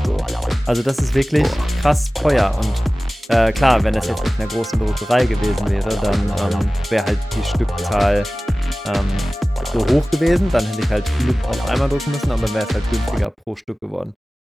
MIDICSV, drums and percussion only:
0, 0, Header, 1, 2, 480
1, 0, Start_track
1, 0, Tempo, 468750
1, 1007, Time_signature, 4, 2, 24, 8
1, 13563, End_track
2, 0, Start_track
2, 0, Title_t, "Drums"
2, 47, Note_on_c, 9, 36, 119
2, 53, Note_on_c, 9, 69, 46
2, 149, Note_off_c, 9, 36, 0
2, 155, Note_off_c, 9, 69, 0
2, 192, Note_on_c, 9, 42, 56
2, 289, Note_on_c, 9, 46, 107
2, 293, Note_on_c, 9, 69, 84
2, 294, Note_off_c, 9, 42, 0
2, 391, Note_off_c, 9, 46, 0
2, 395, Note_off_c, 9, 69, 0
2, 432, Note_on_c, 9, 42, 71
2, 436, Note_on_c, 9, 69, 37
2, 525, Note_on_c, 9, 38, 114
2, 527, Note_on_c, 9, 36, 116
2, 532, Note_off_c, 9, 69, 0
2, 532, Note_on_c, 9, 69, 46
2, 534, Note_off_c, 9, 42, 0
2, 627, Note_off_c, 9, 38, 0
2, 629, Note_off_c, 9, 36, 0
2, 634, Note_off_c, 9, 69, 0
2, 671, Note_on_c, 9, 42, 40
2, 675, Note_on_c, 9, 69, 34
2, 768, Note_on_c, 9, 46, 89
2, 772, Note_off_c, 9, 69, 0
2, 772, Note_on_c, 9, 69, 85
2, 773, Note_off_c, 9, 42, 0
2, 870, Note_off_c, 9, 46, 0
2, 874, Note_off_c, 9, 69, 0
2, 911, Note_on_c, 9, 42, 65
2, 915, Note_on_c, 9, 69, 35
2, 1007, Note_on_c, 9, 36, 123
2, 1012, Note_off_c, 9, 69, 0
2, 1012, Note_on_c, 9, 69, 49
2, 1013, Note_off_c, 9, 42, 0
2, 1110, Note_off_c, 9, 36, 0
2, 1114, Note_off_c, 9, 69, 0
2, 1151, Note_on_c, 9, 42, 39
2, 1155, Note_on_c, 9, 69, 33
2, 1247, Note_on_c, 9, 46, 107
2, 1251, Note_off_c, 9, 69, 0
2, 1251, Note_on_c, 9, 69, 83
2, 1253, Note_off_c, 9, 42, 0
2, 1350, Note_off_c, 9, 46, 0
2, 1354, Note_off_c, 9, 69, 0
2, 1390, Note_on_c, 9, 36, 60
2, 1390, Note_on_c, 9, 42, 72
2, 1394, Note_on_c, 9, 69, 36
2, 1484, Note_on_c, 9, 38, 124
2, 1487, Note_off_c, 9, 36, 0
2, 1487, Note_on_c, 9, 36, 118
2, 1491, Note_off_c, 9, 69, 0
2, 1491, Note_on_c, 9, 69, 48
2, 1493, Note_off_c, 9, 42, 0
2, 1586, Note_off_c, 9, 38, 0
2, 1589, Note_off_c, 9, 36, 0
2, 1593, Note_off_c, 9, 69, 0
2, 1630, Note_on_c, 9, 42, 58
2, 1634, Note_on_c, 9, 69, 32
2, 1727, Note_on_c, 9, 46, 93
2, 1731, Note_off_c, 9, 69, 0
2, 1731, Note_on_c, 9, 69, 83
2, 1732, Note_off_c, 9, 42, 0
2, 1829, Note_off_c, 9, 46, 0
2, 1833, Note_off_c, 9, 69, 0
2, 1870, Note_on_c, 9, 42, 70
2, 1874, Note_on_c, 9, 69, 37
2, 1967, Note_on_c, 9, 36, 120
2, 1971, Note_off_c, 9, 69, 0
2, 1971, Note_on_c, 9, 69, 44
2, 1972, Note_off_c, 9, 42, 0
2, 2069, Note_off_c, 9, 36, 0
2, 2073, Note_off_c, 9, 69, 0
2, 2111, Note_on_c, 9, 42, 55
2, 2115, Note_on_c, 9, 69, 34
2, 2207, Note_on_c, 9, 46, 101
2, 2211, Note_off_c, 9, 69, 0
2, 2211, Note_on_c, 9, 69, 81
2, 2213, Note_off_c, 9, 42, 0
2, 2309, Note_off_c, 9, 46, 0
2, 2313, Note_off_c, 9, 69, 0
2, 2350, Note_on_c, 9, 42, 71
2, 2354, Note_on_c, 9, 69, 35
2, 2444, Note_on_c, 9, 38, 117
2, 2447, Note_on_c, 9, 36, 110
2, 2451, Note_off_c, 9, 69, 0
2, 2451, Note_on_c, 9, 69, 43
2, 2452, Note_off_c, 9, 42, 0
2, 2546, Note_off_c, 9, 38, 0
2, 2549, Note_off_c, 9, 36, 0
2, 2553, Note_off_c, 9, 69, 0
2, 2590, Note_on_c, 9, 42, 39
2, 2594, Note_on_c, 9, 69, 33
2, 2687, Note_on_c, 9, 46, 96
2, 2691, Note_off_c, 9, 69, 0
2, 2691, Note_on_c, 9, 69, 85
2, 2693, Note_off_c, 9, 42, 0
2, 2789, Note_off_c, 9, 46, 0
2, 2793, Note_off_c, 9, 69, 0
2, 2830, Note_on_c, 9, 42, 68
2, 2834, Note_on_c, 9, 69, 35
2, 2926, Note_on_c, 9, 36, 127
2, 2930, Note_off_c, 9, 69, 0
2, 2930, Note_on_c, 9, 69, 45
2, 2932, Note_off_c, 9, 42, 0
2, 3029, Note_off_c, 9, 36, 0
2, 3033, Note_off_c, 9, 69, 0
2, 3069, Note_on_c, 9, 42, 39
2, 3073, Note_on_c, 9, 69, 32
2, 3167, Note_on_c, 9, 46, 109
2, 3171, Note_off_c, 9, 69, 0
2, 3171, Note_on_c, 9, 69, 77
2, 3172, Note_off_c, 9, 42, 0
2, 3269, Note_off_c, 9, 46, 0
2, 3273, Note_off_c, 9, 69, 0
2, 3309, Note_on_c, 9, 42, 69
2, 3313, Note_on_c, 9, 69, 35
2, 3403, Note_on_c, 9, 38, 127
2, 3406, Note_on_c, 9, 36, 123
2, 3410, Note_off_c, 9, 69, 0
2, 3410, Note_on_c, 9, 69, 46
2, 3412, Note_off_c, 9, 42, 0
2, 3505, Note_off_c, 9, 38, 0
2, 3509, Note_off_c, 9, 36, 0
2, 3512, Note_off_c, 9, 69, 0
2, 3549, Note_on_c, 9, 42, 55
2, 3646, Note_on_c, 9, 46, 93
2, 3650, Note_on_c, 9, 69, 84
2, 3652, Note_off_c, 9, 42, 0
2, 3749, Note_off_c, 9, 46, 0
2, 3753, Note_off_c, 9, 69, 0
2, 3790, Note_on_c, 9, 42, 72
2, 3794, Note_on_c, 9, 69, 36
2, 3886, Note_on_c, 9, 36, 121
2, 3891, Note_off_c, 9, 69, 0
2, 3891, Note_on_c, 9, 69, 43
2, 3892, Note_off_c, 9, 42, 0
2, 3989, Note_off_c, 9, 36, 0
2, 3994, Note_off_c, 9, 69, 0
2, 4030, Note_on_c, 9, 42, 58
2, 4128, Note_on_c, 9, 46, 107
2, 4132, Note_on_c, 9, 69, 79
2, 4133, Note_off_c, 9, 42, 0
2, 4230, Note_off_c, 9, 46, 0
2, 4234, Note_off_c, 9, 69, 0
2, 4270, Note_on_c, 9, 42, 71
2, 4274, Note_on_c, 9, 69, 35
2, 4364, Note_on_c, 9, 38, 126
2, 4367, Note_on_c, 9, 36, 118
2, 4371, Note_off_c, 9, 69, 0
2, 4371, Note_on_c, 9, 69, 42
2, 4372, Note_off_c, 9, 42, 0
2, 4466, Note_off_c, 9, 38, 0
2, 4469, Note_off_c, 9, 36, 0
2, 4474, Note_off_c, 9, 69, 0
2, 4510, Note_on_c, 9, 42, 39
2, 4514, Note_on_c, 9, 69, 34
2, 4607, Note_on_c, 9, 46, 101
2, 4611, Note_off_c, 9, 69, 0
2, 4611, Note_on_c, 9, 69, 80
2, 4612, Note_off_c, 9, 42, 0
2, 4709, Note_off_c, 9, 46, 0
2, 4713, Note_off_c, 9, 69, 0
2, 4750, Note_on_c, 9, 42, 70
2, 4754, Note_on_c, 9, 69, 32
2, 4846, Note_on_c, 9, 36, 127
2, 4851, Note_off_c, 9, 69, 0
2, 4851, Note_on_c, 9, 69, 45
2, 4853, Note_off_c, 9, 42, 0
2, 4949, Note_off_c, 9, 36, 0
2, 4954, Note_off_c, 9, 69, 0
2, 4991, Note_on_c, 9, 42, 37
2, 4995, Note_on_c, 9, 69, 30
2, 5087, Note_on_c, 9, 46, 108
2, 5091, Note_off_c, 9, 69, 0
2, 5091, Note_on_c, 9, 69, 80
2, 5093, Note_off_c, 9, 42, 0
2, 5189, Note_off_c, 9, 46, 0
2, 5193, Note_off_c, 9, 69, 0
2, 5230, Note_on_c, 9, 42, 70
2, 5234, Note_on_c, 9, 69, 34
2, 5323, Note_on_c, 9, 38, 127
2, 5326, Note_on_c, 9, 36, 127
2, 5330, Note_off_c, 9, 69, 0
2, 5330, Note_on_c, 9, 69, 47
2, 5332, Note_off_c, 9, 42, 0
2, 5426, Note_off_c, 9, 38, 0
2, 5429, Note_off_c, 9, 36, 0
2, 5433, Note_off_c, 9, 69, 0
2, 5470, Note_on_c, 9, 42, 55
2, 5567, Note_on_c, 9, 46, 100
2, 5571, Note_on_c, 9, 69, 78
2, 5573, Note_off_c, 9, 42, 0
2, 5669, Note_off_c, 9, 46, 0
2, 5673, Note_off_c, 9, 69, 0
2, 5710, Note_on_c, 9, 42, 72
2, 5714, Note_on_c, 9, 69, 33
2, 5806, Note_on_c, 9, 36, 127
2, 5811, Note_off_c, 9, 69, 0
2, 5811, Note_on_c, 9, 69, 42
2, 5813, Note_off_c, 9, 42, 0
2, 5909, Note_off_c, 9, 36, 0
2, 5913, Note_off_c, 9, 69, 0
2, 5951, Note_on_c, 9, 42, 55
2, 5955, Note_on_c, 9, 69, 30
2, 6046, Note_on_c, 9, 46, 114
2, 6050, Note_off_c, 9, 69, 0
2, 6050, Note_on_c, 9, 69, 76
2, 6053, Note_off_c, 9, 42, 0
2, 6148, Note_off_c, 9, 46, 0
2, 6152, Note_off_c, 9, 69, 0
2, 6190, Note_on_c, 9, 42, 70
2, 6194, Note_on_c, 9, 69, 34
2, 6283, Note_on_c, 9, 38, 123
2, 6286, Note_on_c, 9, 36, 119
2, 6290, Note_off_c, 9, 69, 0
2, 6290, Note_on_c, 9, 69, 42
2, 6293, Note_off_c, 9, 42, 0
2, 6386, Note_off_c, 9, 38, 0
2, 6389, Note_off_c, 9, 36, 0
2, 6393, Note_off_c, 9, 69, 0
2, 6430, Note_on_c, 9, 42, 39
2, 6434, Note_on_c, 9, 69, 31
2, 6526, Note_on_c, 9, 46, 103
2, 6530, Note_off_c, 9, 69, 0
2, 6530, Note_on_c, 9, 69, 77
2, 6532, Note_off_c, 9, 42, 0
2, 6629, Note_off_c, 9, 46, 0
2, 6633, Note_off_c, 9, 69, 0
2, 6670, Note_on_c, 9, 42, 66
2, 6674, Note_on_c, 9, 69, 33
2, 6766, Note_on_c, 9, 36, 127
2, 6771, Note_off_c, 9, 69, 0
2, 6771, Note_on_c, 9, 69, 45
2, 6772, Note_off_c, 9, 42, 0
2, 6868, Note_off_c, 9, 36, 0
2, 6873, Note_off_c, 9, 69, 0
2, 6909, Note_on_c, 9, 42, 35
2, 6913, Note_on_c, 9, 69, 32
2, 7007, Note_on_c, 9, 46, 117
2, 7011, Note_off_c, 9, 69, 0
2, 7011, Note_on_c, 9, 69, 75
2, 7012, Note_off_c, 9, 42, 0
2, 7109, Note_off_c, 9, 46, 0
2, 7113, Note_off_c, 9, 69, 0
2, 7150, Note_on_c, 9, 42, 67
2, 7154, Note_on_c, 9, 69, 35
2, 7244, Note_on_c, 9, 38, 124
2, 7246, Note_on_c, 9, 36, 127
2, 7251, Note_off_c, 9, 69, 0
2, 7251, Note_on_c, 9, 69, 44
2, 7253, Note_off_c, 9, 42, 0
2, 7346, Note_off_c, 9, 38, 0
2, 7349, Note_off_c, 9, 36, 0
2, 7353, Note_off_c, 9, 69, 0
2, 7390, Note_on_c, 9, 42, 55
2, 7487, Note_on_c, 9, 46, 99
2, 7491, Note_on_c, 9, 69, 74
2, 7493, Note_off_c, 9, 42, 0
2, 7589, Note_off_c, 9, 46, 0
2, 7593, Note_off_c, 9, 69, 0
2, 7630, Note_on_c, 9, 42, 67
2, 7634, Note_on_c, 9, 69, 33
2, 7726, Note_on_c, 9, 36, 127
2, 7731, Note_off_c, 9, 69, 0
2, 7731, Note_on_c, 9, 69, 41
2, 7732, Note_off_c, 9, 42, 0
2, 7829, Note_off_c, 9, 36, 0
2, 7833, Note_off_c, 9, 69, 0
2, 7870, Note_on_c, 9, 42, 52
2, 7967, Note_on_c, 9, 46, 117
2, 7971, Note_on_c, 9, 69, 81
2, 7973, Note_off_c, 9, 42, 0
2, 8069, Note_off_c, 9, 46, 0
2, 8073, Note_off_c, 9, 69, 0
2, 8110, Note_on_c, 9, 42, 70
2, 8114, Note_on_c, 9, 69, 34
2, 8204, Note_on_c, 9, 38, 125
2, 8207, Note_on_c, 9, 36, 119
2, 8211, Note_off_c, 9, 69, 0
2, 8211, Note_on_c, 9, 69, 41
2, 8212, Note_off_c, 9, 42, 0
2, 8306, Note_off_c, 9, 38, 0
2, 8309, Note_off_c, 9, 36, 0
2, 8314, Note_off_c, 9, 69, 0
2, 8350, Note_on_c, 9, 42, 37
2, 8354, Note_on_c, 9, 69, 31
2, 8446, Note_on_c, 9, 46, 99
2, 8450, Note_off_c, 9, 69, 0
2, 8450, Note_on_c, 9, 69, 78
2, 8453, Note_off_c, 9, 42, 0
2, 8549, Note_off_c, 9, 46, 0
2, 8553, Note_off_c, 9, 69, 0
2, 8589, Note_on_c, 9, 42, 66
2, 8593, Note_on_c, 9, 69, 31
2, 8687, Note_on_c, 9, 36, 127
2, 8690, Note_off_c, 9, 69, 0
2, 8690, Note_on_c, 9, 69, 46
2, 8692, Note_off_c, 9, 42, 0
2, 8789, Note_off_c, 9, 36, 0
2, 8793, Note_off_c, 9, 69, 0
2, 8830, Note_on_c, 9, 42, 35
2, 8834, Note_on_c, 9, 69, 30
2, 8926, Note_on_c, 9, 46, 113
2, 8930, Note_off_c, 9, 69, 0
2, 8930, Note_on_c, 9, 69, 81
2, 8932, Note_off_c, 9, 42, 0
2, 9028, Note_off_c, 9, 46, 0
2, 9032, Note_off_c, 9, 69, 0
2, 9071, Note_on_c, 9, 42, 64
2, 9075, Note_on_c, 9, 69, 34
2, 9164, Note_on_c, 9, 38, 117
2, 9166, Note_on_c, 9, 36, 127
2, 9171, Note_off_c, 9, 69, 0
2, 9171, Note_on_c, 9, 69, 43
2, 9173, Note_off_c, 9, 42, 0
2, 9266, Note_off_c, 9, 38, 0
2, 9269, Note_off_c, 9, 36, 0
2, 9273, Note_off_c, 9, 69, 0
2, 9311, Note_on_c, 9, 42, 53
2, 9407, Note_on_c, 9, 46, 101
2, 9411, Note_on_c, 9, 69, 76
2, 9413, Note_off_c, 9, 42, 0
2, 9510, Note_off_c, 9, 46, 0
2, 9514, Note_off_c, 9, 69, 0
2, 9551, Note_on_c, 9, 42, 68
2, 9555, Note_on_c, 9, 69, 35
2, 9646, Note_on_c, 9, 36, 127
2, 9651, Note_off_c, 9, 69, 0
2, 9651, Note_on_c, 9, 69, 44
2, 9653, Note_off_c, 9, 42, 0
2, 9749, Note_off_c, 9, 36, 0
2, 9753, Note_off_c, 9, 69, 0
2, 9790, Note_on_c, 9, 42, 53
2, 9794, Note_on_c, 9, 69, 32
2, 9886, Note_on_c, 9, 46, 113
2, 9890, Note_off_c, 9, 69, 0
2, 9890, Note_on_c, 9, 69, 76
2, 9892, Note_off_c, 9, 42, 0
2, 9989, Note_off_c, 9, 46, 0
2, 9993, Note_off_c, 9, 69, 0
2, 10030, Note_on_c, 9, 42, 64
2, 10034, Note_on_c, 9, 69, 35
2, 10124, Note_on_c, 9, 38, 113
2, 10126, Note_on_c, 9, 36, 114
2, 10131, Note_off_c, 9, 69, 0
2, 10131, Note_on_c, 9, 69, 42
2, 10133, Note_off_c, 9, 42, 0
2, 10226, Note_off_c, 9, 38, 0
2, 10229, Note_off_c, 9, 36, 0
2, 10233, Note_off_c, 9, 69, 0
2, 10270, Note_on_c, 9, 42, 36
2, 10274, Note_on_c, 9, 69, 31
2, 10367, Note_on_c, 9, 46, 101
2, 10371, Note_off_c, 9, 69, 0
2, 10371, Note_on_c, 9, 69, 80
2, 10373, Note_off_c, 9, 42, 0
2, 10470, Note_off_c, 9, 46, 0
2, 10474, Note_off_c, 9, 69, 0
2, 10510, Note_on_c, 9, 42, 60
2, 10514, Note_on_c, 9, 69, 33
2, 10606, Note_on_c, 9, 36, 127
2, 10606, Note_on_c, 9, 51, 59
2, 10610, Note_off_c, 9, 69, 0
2, 10610, Note_on_c, 9, 69, 45
2, 10613, Note_off_c, 9, 42, 0
2, 10708, Note_off_c, 9, 36, 0
2, 10709, Note_off_c, 9, 51, 0
2, 10713, Note_off_c, 9, 69, 0
2, 10750, Note_on_c, 9, 42, 35
2, 10754, Note_on_c, 9, 69, 32
2, 10846, Note_on_c, 9, 46, 111
2, 10846, Note_on_c, 9, 51, 88
2, 10850, Note_off_c, 9, 69, 0
2, 10850, Note_on_c, 9, 69, 83
2, 10852, Note_off_c, 9, 42, 0
2, 10949, Note_off_c, 9, 46, 0
2, 10949, Note_off_c, 9, 51, 0
2, 10952, Note_off_c, 9, 69, 0
2, 10990, Note_on_c, 9, 42, 66
2, 10994, Note_on_c, 9, 69, 34
2, 11083, Note_on_c, 9, 38, 116
2, 11086, Note_on_c, 9, 36, 127
2, 11086, Note_on_c, 9, 51, 61
2, 11090, Note_off_c, 9, 69, 0
2, 11090, Note_on_c, 9, 69, 45
2, 11093, Note_off_c, 9, 42, 0
2, 11186, Note_off_c, 9, 38, 0
2, 11188, Note_off_c, 9, 36, 0
2, 11189, Note_off_c, 9, 51, 0
2, 11193, Note_off_c, 9, 69, 0
2, 11230, Note_on_c, 9, 42, 54
2, 11327, Note_on_c, 9, 46, 93
2, 11327, Note_on_c, 9, 51, 86
2, 11331, Note_on_c, 9, 69, 81
2, 11333, Note_off_c, 9, 42, 0
2, 11429, Note_off_c, 9, 46, 0
2, 11429, Note_off_c, 9, 51, 0
2, 11433, Note_off_c, 9, 69, 0
2, 11470, Note_on_c, 9, 42, 67
2, 11474, Note_on_c, 9, 69, 36
2, 11566, Note_on_c, 9, 36, 126
2, 11566, Note_on_c, 9, 51, 57
2, 11570, Note_off_c, 9, 69, 0
2, 11570, Note_on_c, 9, 69, 44
2, 11572, Note_off_c, 9, 42, 0
2, 11668, Note_off_c, 9, 36, 0
2, 11669, Note_off_c, 9, 51, 0
2, 11673, Note_off_c, 9, 69, 0
2, 11710, Note_on_c, 9, 42, 52
2, 11807, Note_on_c, 9, 46, 108
2, 11807, Note_on_c, 9, 51, 86
2, 11811, Note_on_c, 9, 69, 79
2, 11813, Note_off_c, 9, 42, 0
2, 11909, Note_off_c, 9, 46, 0
2, 11909, Note_off_c, 9, 51, 0
2, 11913, Note_off_c, 9, 69, 0
2, 11950, Note_on_c, 9, 42, 68
2, 11954, Note_on_c, 9, 69, 35
2, 12043, Note_on_c, 9, 38, 108
2, 12046, Note_on_c, 9, 36, 117
2, 12047, Note_on_c, 9, 51, 56
2, 12051, Note_off_c, 9, 69, 0
2, 12051, Note_on_c, 9, 69, 42
2, 12052, Note_off_c, 9, 42, 0
2, 12146, Note_off_c, 9, 38, 0
2, 12148, Note_off_c, 9, 36, 0
2, 12149, Note_off_c, 9, 51, 0
2, 12153, Note_off_c, 9, 69, 0
2, 12190, Note_on_c, 9, 42, 37
2, 12194, Note_on_c, 9, 69, 33
2, 12287, Note_on_c, 9, 46, 96
2, 12287, Note_on_c, 9, 51, 91
2, 12291, Note_off_c, 9, 69, 0
2, 12291, Note_on_c, 9, 69, 86
2, 12292, Note_off_c, 9, 42, 0
2, 12389, Note_off_c, 9, 46, 0
2, 12389, Note_off_c, 9, 51, 0
2, 12393, Note_off_c, 9, 69, 0
2, 12430, Note_on_c, 9, 42, 63
2, 12434, Note_on_c, 9, 69, 35
2, 12526, Note_on_c, 9, 36, 117
2, 12526, Note_on_c, 9, 51, 62
2, 12530, Note_off_c, 9, 69, 0
2, 12530, Note_on_c, 9, 69, 47
2, 12533, Note_off_c, 9, 42, 0
2, 12628, Note_off_c, 9, 36, 0
2, 12628, Note_off_c, 9, 51, 0
2, 12632, Note_off_c, 9, 69, 0
2, 12670, Note_on_c, 9, 42, 38
2, 12674, Note_on_c, 9, 69, 33
2, 12766, Note_on_c, 9, 46, 103
2, 12766, Note_on_c, 9, 51, 85
2, 12770, Note_off_c, 9, 69, 0
2, 12770, Note_on_c, 9, 69, 86
2, 12772, Note_off_c, 9, 42, 0
2, 12869, Note_off_c, 9, 46, 0
2, 12869, Note_off_c, 9, 51, 0
2, 12872, Note_off_c, 9, 69, 0
2, 12910, Note_on_c, 9, 42, 69
2, 12914, Note_on_c, 9, 69, 38
2, 13004, Note_on_c, 9, 38, 114
2, 13006, Note_on_c, 9, 36, 116
2, 13007, Note_on_c, 9, 51, 58
2, 13011, Note_off_c, 9, 69, 0
2, 13011, Note_on_c, 9, 69, 47
2, 13012, Note_off_c, 9, 42, 0
2, 13106, Note_off_c, 9, 38, 0
2, 13108, Note_off_c, 9, 36, 0
2, 13109, Note_off_c, 9, 51, 0
2, 13113, Note_off_c, 9, 69, 0
2, 13150, Note_on_c, 9, 42, 54
2, 13246, Note_on_c, 9, 46, 92
2, 13246, Note_on_c, 9, 51, 86
2, 13250, Note_on_c, 9, 69, 84
2, 13253, Note_off_c, 9, 42, 0
2, 13348, Note_off_c, 9, 46, 0
2, 13348, Note_off_c, 9, 51, 0
2, 13352, Note_off_c, 9, 69, 0
2, 13390, Note_on_c, 9, 42, 67
2, 13394, Note_on_c, 9, 69, 39
2, 13486, Note_on_c, 9, 36, 124
2, 13487, Note_on_c, 9, 51, 57
2, 13491, Note_off_c, 9, 69, 0
2, 13491, Note_on_c, 9, 69, 43
2, 13492, Note_off_c, 9, 42, 0
2, 13563, Note_off_c, 9, 36, 0
2, 13563, Note_off_c, 9, 51, 0
2, 13563, Note_off_c, 9, 69, 0
2, 13563, End_track
0, 0, End_of_file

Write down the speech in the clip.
So. Also das ist wirklich Boah. krass teuer. Und äh, klar, wenn das jetzt mit einer großen Druckerei gewesen wäre, dann ähm, wäre halt die Stückzahl ähm, so hoch gewesen, dann hätte ich halt viele auf einmal drucken müssen, aber wäre es halt günstiger pro Stück geworden.